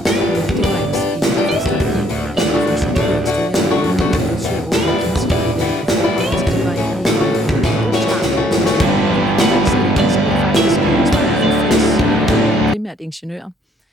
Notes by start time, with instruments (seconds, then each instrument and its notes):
0.05 picked electric bass G1, clean electric guitar B4, snare, open hi-hat
0.20 steel-string acoustic guitar G3 B3 D4 G4
0.35 picked electric bass G1, open hi-hat
0.49 kick
0.63 picked electric bass G1, steel-string acoustic guitar G3 B3 D4 G4, clean electric guitar D5, kick, open hi-hat
0.93 steel-string acoustic guitar G3 B3 D4 G4, open hi-hat
1.22 picked electric bass B1, snare, open hi-hat
1.37 steel-string acoustic guitar G3 B3 D4 G4
1.49 picked electric bass G1, clean electric guitar E5, open hi-hat
1.66 steel-string acoustic guitar G3 B3 D4 G4, kick
1.80 picked electric bass D2, kick, open hi-hat
2.09 picked electric bass D2, steel-string acoustic guitar D3 A3 D4 F#4, open hi-hat
2.25 muted steel-string acoustic guitar stroke
2.37 picked electric bass D2, clean electric guitar D5, snare, open hi-hat
2.54 steel-string acoustic guitar D3 A3 D4 F#4
2.67 picked electric bass D2, open hi-hat
2.82 kick
2.95 picked electric bass D2, steel-string acoustic guitar D3 A3 D4 F#4, clean electric guitar D5, kick, open hi-hat
3.26 steel-string acoustic guitar D3 A3 D4 F#4, open hi-hat
3.54 picked electric bass F#2, snare, open hi-hat
3.71 steel-string acoustic guitar D3 A3 D4 F#4
3.84 picked electric bass F#2, open hi-hat
3.99 steel-string acoustic guitar D3 A3 D4 F#4, kick
4.13 picked electric bass E1, kick, open hi-hat
4.42 picked electric bass E1, steel-string acoustic guitar E3 G3 B3 E4, open hi-hat
4.58 muted steel-string acoustic guitar stroke
4.72 picked electric bass E1, clean electric guitar B4, snare, open hi-hat
4.87 steel-string acoustic guitar E3 G3 B3 E4
5.01 picked electric bass E1, open hi-hat
5.16 kick
5.30 picked electric bass E1, steel-string acoustic guitar E3 G3 B3 E4, clean electric guitar D5, kick, open hi-hat
5.59 steel-string acoustic guitar E3 G3 B3 E4, snare, open hi-hat
5.88 picked electric bass G1, snare, open hi-hat
6.04 steel-string acoustic guitar E3 G3 B3 E4
6.18 picked electric bass B1, clean electric guitar C#5, open hi-hat
6.32 steel-string acoustic guitar E3 G3 B3 E4, kick
6.47 picked electric bass A1, kick, open hi-hat
6.76 picked electric bass A1, steel-string acoustic guitar E3 A3 C#4 F#4, open hi-hat
6.92 muted steel-string acoustic guitar stroke
7.05 picked electric bass A1, clean electric guitar A4, snare, open hi-hat
7.20 steel-string acoustic guitar E3 A3 C#4 F#4
7.35 picked electric bass A1, open hi-hat
7.49 kick
7.63 picked electric bass A1, steel-string acoustic guitar E3 A3 C#4 F#4, clean electric guitar B4, kick, snare
7.92 steel-string acoustic guitar E3 A3 C#4 F#4, clean electric guitar C#5, snare
8.08 snare
8.22 picked electric bass C#2, snare
8.36 steel-string acoustic guitar E3 A3 C#4 F#4
8.51 picked electric bass F#1, snare
8.65 steel-string acoustic guitar E3 A3 C#4 F#4, snare
8.80 picked electric bass G1, overdriven electric guitar G2 D3 G3 B3 D4, tonewheel organ D4 B4 G5 B5, kick, crash
9.10 picked electric bass G1, overdriven electric guitar G2 D3 G3 B3 D4
9.38 picked electric bass G1, overdriven electric guitar G2 D3 G3 B3 D4, clean electric guitar B3 B4, snare, crash
9.67 picked electric bass G1, overdriven electric guitar G2 D3 G3 B3 D4, kick
9.96 picked electric bass B1, overdriven electric guitar G2 D3 G3 B3 D4, clean electric guitar D4 D5, kick, crash
10.26 picked electric bass D2, overdriven electric guitar G2 D3 G3 B3 D4
10.54 picked electric bass G1, overdriven electric guitar G2 D3 G3 B3 D4, clean electric guitar E4 E5, snare, crash
10.83 picked electric bass C#2, overdriven electric guitar G2 D3 G3 B3 D4
11.12 picked electric bass D2, overdriven electric guitar D3 F#3 A3 D4, clean electric guitar D4 D5, tonewheel organ A4 F#5 A5, kick, crash
11.41 picked electric bass D2, overdriven electric guitar D3 F#3 A3 D4, clean electric guitar D4 D5
11.70 picked electric bass D2, overdriven electric guitar D3 F#3 A3 D4, snare, crash
11.99 picked electric bass D2, overdriven electric guitar D3 F#3 A3 D4, kick
12.28 picked electric bass A2, overdriven electric guitar D3 F#3 A3 D4, kick, crash
12.58 picked electric bass D2, overdriven electric guitar D3 F#3 A3 D4